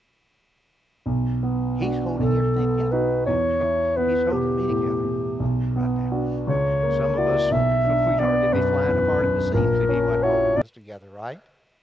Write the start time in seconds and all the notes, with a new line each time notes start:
1.06 B1
1.43 B3
1.81 D4 F#4
2.19 B1 A4
2.56 B3
2.91 D#4 F#4 B4
3.26 E2 C#5
3.62 E4
3.97 B3 B4
4.32 B2 G4
4.68 A2
5.04 B2
5.40 B1
5.76 B3
6.11 D4 F#4
6.47 C#2 C#5
6.83 A#3
7.17 E4 F#4 D5
7.51 B1 E5
7.85 D4
8.19 B3 D5
8.52 F#2 B4
8.87 E2
9.21 F#2
9.54 A#1 A#4
9.89 C#4
10.23 E4 F#4 C#5
10.57 B1 D5